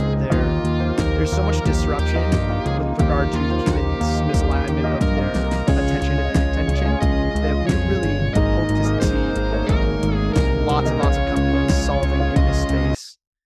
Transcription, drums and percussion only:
0.32 kick, closed hi-hat
0.65 closed hi-hat
0.98 kick, snare, closed hi-hat
1.32 closed hi-hat
1.65 kick, closed hi-hat
1.99 closed hi-hat
2.32 kick, snare, closed hi-hat
2.66 closed hi-hat
2.99 kick, closed hi-hat
3.33 closed hi-hat
3.67 kick, snare, closed hi-hat
4.01 closed hi-hat
4.34 kick, closed hi-hat
4.51 closed hi-hat
4.68 closed hi-hat
5.01 kick, snare, closed hi-hat
5.35 snare, closed hi-hat
5.51 snare, closed hi-hat
5.68 kick, closed hi-hat, crash
6.02 closed hi-hat
6.35 kick, snare, closed hi-hat
6.69 closed hi-hat
7.02 kick, closed hi-hat
7.36 closed hi-hat
7.69 kick, snare, closed hi-hat
7.87 floor tom
8.03 closed hi-hat
8.20 floor tom
8.35 kick, closed hi-hat
8.69 closed hi-hat
9.02 kick, snare, closed hi-hat
9.36 closed hi-hat
9.69 kick, closed hi-hat
10.03 closed hi-hat
10.36 kick, snare, closed hi-hat
10.53 floor tom
10.69 closed hi-hat
10.86 floor tom
11.03 kick, closed hi-hat
11.36 closed hi-hat
11.69 kick, snare, closed hi-hat
12.03 closed hi-hat
12.36 kick, closed hi-hat
12.69 closed hi-hat

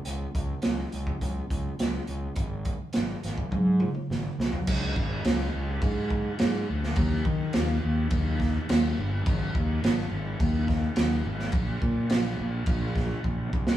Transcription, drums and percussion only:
0.05 closed hi-hat
0.35 kick, closed hi-hat
0.62 snare, closed hi-hat
0.92 closed hi-hat
1.07 kick
1.21 kick, closed hi-hat
1.50 kick, closed hi-hat
1.79 snare, closed hi-hat
2.07 closed hi-hat
2.36 kick, closed hi-hat
2.65 kick, closed hi-hat
2.93 snare, closed hi-hat
3.23 snare, closed hi-hat
3.38 kick
3.51 kick, high tom
3.80 mid tom
3.95 mid tom
4.11 snare
4.40 snare
4.53 floor tom
4.67 kick, crash
4.96 kick
5.24 snare, crash
5.82 kick, crash
6.10 kick
6.39 snare, crash
6.83 snare
6.96 kick, crash
7.25 kick
7.53 snare, crash
8.10 kick, crash
8.40 kick, snare
8.69 snare, crash
9.26 kick, crash
9.55 kick
9.84 snare, crash
10.40 kick, crash
10.68 kick, snare
10.96 snare, crash
11.39 snare
11.52 kick, crash
11.82 kick
12.10 snare, crash
12.66 kick, crash
12.96 kick, snare
13.24 kick
13.53 kick
13.67 snare

